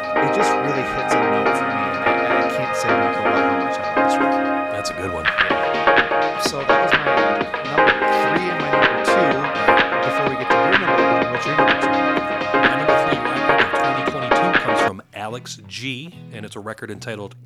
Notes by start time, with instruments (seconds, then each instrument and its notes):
Already playing: analog synth pad G#3 C4 D#5 F5, violin section D#5 D#6
0.03 analog synth pad A#4, tambourine
0.16 grand piano G#2 C4 D#4 G4 G#4 A#4, tambourine
0.27 tambourine
0.39 grand piano G#2 C4 D#4 G4 G#4 A#4, tambourine
0.49 analog synth pad G5, tambourine
0.64 tambourine
0.75 tambourine
0.88 tambourine
0.99 tambourine
1.11 grand piano G#2 C4 D#4 G4 G#4 A#4, tambourine
1.22 grand piano G#2 C4 D#4 G4 G#4 A#4, tambourine
1.36 tambourine
1.45 grand piano A#2 C4 C#4 F4 G#4 A#4, tambourine
1.59 tambourine
1.70 analog synth pad A#3, tambourine
1.83 tambourine
1.94 tambourine
2.06 grand piano A#2 C4 C#4 F4 G#4 A#4, analog synth pad C5, tambourine
2.17 analog synth pad G#5, tambourine
2.30 grand piano A#2 C4 C#4 F4 G#4 A#4, tambourine
2.41 tambourine
2.54 tambourine
2.65 tambourine
2.78 tambourine
2.88 grand piano A#2 C4 C#4 F4 G#4 A#4, tambourine
3.02 tambourine
3.13 tambourine
3.25 grand piano A#2 C4 C#4 F4 G#4 A#4, tambourine
3.36 grand piano C#3 C4 C#4 F4 G#4 A#4, tambourine
3.50 tambourine
3.60 tambourine
3.73 tambourine
3.81 analog synth pad D#5, tambourine
3.97 grand piano C#3 C#4 D#4 F4 G#4 C5, tambourine
4.08 tambourine
4.16 grand piano C#3 C#4 D#4 F4 G#4 C5, analog synth pad F5
4.21 tambourine
4.32 tambourine
4.45 tambourine
5.26 clap
5.39 clap
5.50 fm bass D#2, grand piano D#3 D#4 F4 G#4 A#4 C#5, violin section D#5 D#6, kick, closed hi-hat, tambourine, crash
5.63 cross-stick, snare, tambourine
5.68 analog synth pad G#3
5.74 fm bass D#2, open hi-hat, tambourine
5.87 grand piano D#3 D#4 F4 G#4 A#4 C#5, cross-stick, closed hi-hat, tambourine
5.98 fm bass D#2, kick, snare, clap, closed hi-hat, tambourine
6.11 grand piano D#3 D#4 F4 G#4 A#4 C#5, closed hi-hat, tambourine
6.21 open hi-hat, tambourine
6.35 snare, closed hi-hat, tambourine
6.45 fm bass D#2, kick, closed hi-hat, tambourine
6.59 snare, tambourine
6.69 fm bass D#2, grand piano D#3 D#4 F4 G#4 A#4 C#5, cross-stick, open hi-hat, tambourine
6.82 closed hi-hat, tambourine
6.93 kick, snare, clap, closed hi-hat, tambourine
7.06 grand piano D#3 D#4 F4 G#4 A#4 C#5, snare, tambourine
7.17 fm bass D#1, grand piano G#3 D#4 F4 G#4 A#4 C#5, open hi-hat, tambourine
7.30 fm bass D#1, closed hi-hat, tambourine
7.35 closed hi-hat
7.41 analog synth pad C4, kick, closed hi-hat, tambourine
7.54 cross-stick, snare, tambourine
7.65 fm bass G#1, open hi-hat, tambourine
7.78 grand piano G#3 D#4 G4 G#4 A#4 C5, cross-stick, closed hi-hat, tambourine
7.85 fm bass G#1, analog synth pad G5, kick, snare, clap, closed hi-hat, tambourine
7.95 analog synth pad A#4
8.02 grand piano G#3 D#4 G4 G#4 A#4 C5, tambourine
8.12 open hi-hat, tambourine
8.25 snare, closed hi-hat, tambourine
8.36 kick, closed hi-hat, tambourine
8.49 fm bass G#1, snare, tambourine
8.60 fm bass D#2, kick, open hi-hat, tambourine
8.73 fm bass G#2, grand piano G#3 D#4 G4 G#4 A#4 C5, closed hi-hat, tambourine
8.83 grand piano G#3 G4 G#4, kick, snare, clap, closed hi-hat, tambourine
8.97 fm bass D#2, snare, tambourine
9.07 fm bass G#1, grand piano A#2 C#4 F4 G#4 A#4 C5, open hi-hat, tambourine
9.20 fm bass G#1, closed hi-hat, tambourine
9.26 closed hi-hat
9.31 fm bass A#1, analog synth pad C#4, kick, closed hi-hat, tambourine
9.44 analog synth pad G#5, cross-stick, snare, tambourine
9.55 fm bass A#1, analog synth pad C6, open hi-hat, tambourine
9.67 grand piano A#2 C#4 F4 G#4 A#4 C5, cross-stick, closed hi-hat, tambourine
9.79 fm bass A#1, kick, snare, clap, closed hi-hat, tambourine
9.92 grand piano A#2 C#4 F4 G#4 A#4 C5, closed hi-hat, tambourine
10.02 open hi-hat, tambourine
10.16 snare, closed hi-hat, tambourine
10.26 fm bass A#1, kick, closed hi-hat, tambourine
10.40 snare, tambourine
10.50 fm bass A#1, grand piano A#2 C#4 F4 G#4 A#4 C5, cross-stick, open hi-hat, tambourine
10.63 closed hi-hat, tambourine
10.74 kick, snare, clap, closed hi-hat, tambourine
10.87 grand piano A#2 C#4 F4 G#4 A#4 C5, snare, tambourine
10.98 fm bass A#2, grand piano C#3 C#4 F4 G#4 A#4 C5, open hi-hat, tambourine
11.11 fm bass A#2, closed hi-hat, tambourine
11.16 closed hi-hat
11.22 kick, closed hi-hat, tambourine
11.35 analog synth pad D#5, cross-stick, snare, tambourine
11.45 fm bass C#2, open hi-hat, tambourine
11.58 grand piano C#3 C#4 D#4 F4 G#4 C5, cross-stick, closed hi-hat, tambourine
11.69 fm bass C#2, analog synth pad F5, kick, snare, clap, closed hi-hat, tambourine
11.82 grand piano C#3 C#4 D#4 F4 G#4 C5, tambourine
11.93 open hi-hat, tambourine
12.06 snare, closed hi-hat, tambourine
12.17 kick, closed hi-hat, tambourine
12.30 fm bass C#2, snare, tambourine
12.41 fm bass G#2, kick, open hi-hat, tambourine
12.53 grand piano C#3 C#4 D#4 F4 G#4 C5, fm bass C#3, closed hi-hat, tambourine
12.64 fm bass G#2, grand piano C#3 C#4 D#4 F4 G#4 C5, kick, snare, clap, closed hi-hat, tambourine
12.78 snare, tambourine
12.88 fm bass C#3, grand piano D#3 D#4 F4 G#4 A#4 C#5, open hi-hat, tambourine
13.01 closed hi-hat, tambourine
13.07 closed hi-hat
13.12 fm bass D#2, kick, closed hi-hat, tambourine
13.25 cross-stick, snare, tambourine
13.35 fm bass D#2, analog synth pad G#3, open hi-hat, tambourine
13.49 grand piano D#3 D#4 F4 G#4 A#4 C#5, cross-stick, closed hi-hat, tambourine
13.59 fm bass D#2, kick, snare, clap, closed hi-hat, tambourine
13.72 grand piano D#3 D#4 F4 G#4 A#4 C#5, closed hi-hat, tambourine
13.84 open hi-hat, tambourine
13.96 snare, closed hi-hat, tambourine
14.07 fm bass D#2, kick, closed hi-hat, tambourine
14.21 snare, tambourine
14.31 fm bass D#2, grand piano D#3 D#4 F4 G#4 A#4 C#5, cross-stick, open hi-hat, tambourine
14.44 closed hi-hat, tambourine
14.55 kick, snare, clap, closed hi-hat, tambourine
14.68 grand piano D#3 D#4 F4 G#4 A#4 C#5, snare, tambourine
14.78 fm bass D#1, grand piano G#3 D#4 F4 G#4 A#4 C#5, open hi-hat, tambourine